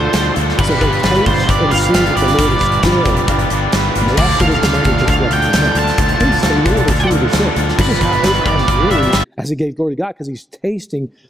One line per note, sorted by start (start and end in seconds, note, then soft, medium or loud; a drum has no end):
0.00 0.10 D3 medium
0.00 0.12 D4 medium
0.00 0.13 F4 medium
0.00 0.13 A4 medium
0.00 0.32 C5 medium
0.11 0.29 D2 medium
0.11 0.56 D3 medium
0.11 0.36 D4 medium
0.11 0.35 F4 medium
0.11 0.32 A4 medium
0.11 snare loud
0.11 closed hi-hat loud
0.34 0.52 D2 medium
0.34 0.58 D4 medium
0.34 0.58 F4 medium
0.34 0.56 A4 medium
0.34 closed hi-hat medium
0.49 snare soft
0.57 0.74 G1 loud
0.57 1.02 G3 loud
0.57 0.81 D4 loud
0.57 0.79 F4 medium
0.57 0.78 B4 loud
0.57 0.83 B4 medium
0.57 kick loud
0.57 crash loud
0.70 closed hi-hat soft
0.79 0.96 G1 medium
0.79 1.03 D4 medium
0.79 1.04 F4 medium
0.79 1.05 B4 medium
0.79 kick medium
0.79 closed hi-hat medium
0.84 1.26 B4 medium
0.93 closed hi-hat soft
1.02 1.19 G1 loud
1.02 1.45 G3 medium
1.02 1.47 D4 medium
1.02 1.49 F4 medium
1.02 1.49 B4 medium
1.02 snare loud
1.02 closed hi-hat medium
1.15 closed hi-hat soft
1.26 1.41 G1 medium
1.26 1.50 C5 loud
1.26 kick loud
1.26 closed hi-hat medium
1.39 snare soft
1.46 1.64 G1 medium
1.46 1.91 G3 medium
1.46 1.72 D4 medium
1.46 1.70 F4 loud
1.46 1.68 B4 loud
1.46 1.72 D5 loud
1.46 kick loud
1.46 closed hi-hat loud
1.69 1.87 G1 medium
1.69 1.93 D4 medium
1.69 1.95 F4 medium
1.69 1.95 B4 medium
1.69 2.16 F5 loud
1.69 closed hi-hat medium
1.82 closed hi-hat soft
1.93 2.09 G1 medium
1.93 2.35 G3 medium
1.93 2.17 D4 medium
1.93 2.16 F4 medium
1.93 2.13 B4 medium
1.93 snare loud
1.93 closed hi-hat loud
2.06 closed hi-hat soft
2.14 2.31 G1 medium
2.14 2.38 D4 medium
2.14 2.38 F4 medium
2.14 2.38 B4 medium
2.14 2.80 D5 medium
2.14 closed hi-hat medium
2.28 snare soft
2.28 closed hi-hat soft
2.36 2.54 G1 medium
2.36 2.82 G3 loud
2.36 2.62 D4 medium
2.36 2.60 F4 medium
2.36 2.58 B4 loud
2.36 kick loud
2.36 closed hi-hat loud
2.50 closed hi-hat soft
2.59 2.76 G1 loud
2.59 2.84 D4 medium
2.59 2.85 F4 medium
2.59 2.85 B4 medium
2.59 kick medium
2.59 closed hi-hat medium
2.72 closed hi-hat soft
2.83 2.98 G1 loud
2.83 3.26 G3 medium
2.83 3.27 D4 medium
2.83 3.29 F4 medium
2.83 3.29 B4 medium
2.83 kick medium
2.83 snare loud
2.83 closed hi-hat loud
3.05 3.21 F1 medium
3.05 kick medium
3.05 closed hi-hat medium
3.17 closed hi-hat medium
3.27 3.43 G1 loud
3.27 3.71 G3 medium
3.27 3.53 D4 medium
3.27 3.51 F4 medium
3.27 3.49 B4 loud
3.27 kick loud
3.27 closed hi-hat loud
3.39 closed hi-hat soft
3.50 3.66 G1 medium
3.50 3.72 D4 medium
3.50 3.74 F4 medium
3.50 3.74 B4 medium
3.50 closed hi-hat medium
3.72 3.88 G1 medium
3.72 4.16 G3 medium
3.72 3.97 D4 medium
3.72 3.96 F4 medium
3.72 3.93 B4 medium
3.72 snare loud
3.72 closed hi-hat loud
3.94 4.11 G1 medium
3.94 4.17 D4 medium
3.94 4.18 F4 medium
3.94 4.17 B4 medium
3.94 closed hi-hat medium
4.07 snare soft
4.16 4.33 D2 medium
4.16 4.61 D3 medium
4.16 4.42 D4 medium
4.16 4.40 F4 medium
4.16 4.38 A4 loud
4.16 4.41 D5 medium
4.16 kick loud
4.16 crash loud
4.29 closed hi-hat soft
4.39 4.56 D2 loud
4.39 4.62 D4 medium
4.39 4.63 F4 medium
4.39 4.64 A4 medium
4.39 5.09 F5 medium
4.39 kick medium
4.39 closed hi-hat medium
4.51 closed hi-hat soft
4.62 4.78 D2 medium
4.62 5.05 D3 medium
4.62 5.07 D4 medium
4.62 5.08 F4 medium
4.62 5.08 A4 medium
4.62 snare loud
4.62 closed hi-hat medium
4.74 closed hi-hat soft
4.84 5.01 D2 medium
4.84 kick medium
4.84 closed hi-hat medium
4.97 snare soft
5.06 5.23 D2 loud
5.06 5.51 D3 medium
5.06 5.31 D4 medium
5.06 5.29 F4 loud
5.06 5.27 A4 loud
5.06 5.30 F5 medium
5.06 kick loud
5.06 closed hi-hat medium
5.28 5.46 D2 medium
5.28 5.54 D4 medium
5.28 5.55 F4 medium
5.28 5.55 A4 medium
5.28 closed hi-hat medium
5.33 5.78 G5 medium
5.42 closed hi-hat soft
5.52 5.69 D2 loud
5.52 5.97 D3 medium
5.52 5.77 D4 medium
5.52 5.76 F4 medium
5.52 5.74 A4 medium
5.52 snare loud
5.52 closed hi-hat loud
5.64 closed hi-hat soft
5.75 5.90 D2 medium
5.75 5.99 D4 medium
5.75 6.00 F4 medium
5.75 6.00 A4 medium
5.75 7.08 A5 loud
5.75 closed hi-hat medium
5.87 snare soft
5.87 closed hi-hat medium
5.98 6.13 D2 loud
5.98 6.42 D3 medium
5.98 6.22 D4 medium
5.98 6.21 F4 loud
5.98 6.19 A4 loud
5.98 kick loud
5.98 closed hi-hat loud
6.09 closed hi-hat soft
6.20 6.36 D2 medium
6.20 6.44 D4 medium
6.20 6.44 F4 medium
6.20 6.45 A4 medium
6.20 kick medium
6.20 closed hi-hat medium
6.32 closed hi-hat soft
6.42 6.58 D2 medium
6.42 6.86 D3 medium
6.42 6.89 D4 medium
6.42 6.89 F4 medium
6.42 6.89 A4 medium
6.42 snare loud
6.42 closed hi-hat loud
6.65 6.81 C2 medium
6.65 kick medium
6.65 closed hi-hat medium
6.77 closed hi-hat medium
6.88 7.04 D2 loud
6.88 7.31 D3 medium
6.88 7.12 D4 medium
6.88 7.11 F4 loud
6.88 7.08 A4 loud
6.88 kick loud
6.88 closed hi-hat loud
7.00 closed hi-hat soft
7.09 7.26 D2 loud
7.09 7.33 D4 medium
7.09 7.34 F4 medium
7.09 7.34 A4 medium
7.09 closed hi-hat medium
7.33 7.49 D2 medium
7.33 7.77 D3 medium
7.33 7.57 D4 medium
7.33 7.57 F4 medium
7.33 7.54 A4 medium
7.33 snare loud
7.33 closed hi-hat loud
7.55 7.71 D2 medium
7.55 7.78 D4 medium
7.55 7.80 F4 medium
7.55 7.77 A4 medium
7.55 closed hi-hat medium
7.68 snare soft
7.78 7.93 G1 loud
7.78 8.22 G3 medium
7.78 8.02 D4 medium
7.78 8.01 F4 medium
7.78 7.99 B4 loud
7.78 8.01 B4 medium
7.78 kick loud
7.78 crash loud
7.91 closed hi-hat soft
8.00 8.16 G1 loud
8.00 8.24 D4 medium
8.00 8.24 F4 medium
8.00 8.26 B4 medium
8.00 8.48 B4 medium
8.00 kick medium
8.00 closed hi-hat medium
8.13 closed hi-hat soft
8.23 8.38 G1 medium
8.23 8.65 G3 medium
8.23 8.67 D4 medium
8.23 8.68 F4 medium
8.23 8.68 B4 medium
8.23 snare loud
8.23 closed hi-hat medium
8.35 closed hi-hat soft
8.46 8.61 G1 medium
8.46 8.91 D5 loud
8.46 kick medium
8.46 closed hi-hat medium
8.58 snare soft
8.66 8.83 G1 loud
8.66 9.10 G3 medium
8.66 8.92 D4 medium
8.66 8.90 F4 medium
8.66 8.88 B4 loud
8.66 kick loud
8.66 closed hi-hat medium
8.89 9.06 G1 medium
8.89 9.12 D4 medium
8.89 9.13 F4 medium
8.89 9.14 B4 medium
8.89 9.25 E5 loud
8.89 closed hi-hat medium
9.03 closed hi-hat soft
9.11 9.25 G1 loud
9.11 9.25 G3 medium
9.11 9.25 D4 medium
9.11 9.25 F4 medium
9.11 9.25 B4 medium
9.11 snare loud
9.11 closed hi-hat loud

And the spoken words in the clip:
says, Oh, taste and see that the Lord is good. Blessed is the man who takes refuge in him. Taste the Lord and see that he's good. This is how Abraham grew as he gave glory to God, because he's tasting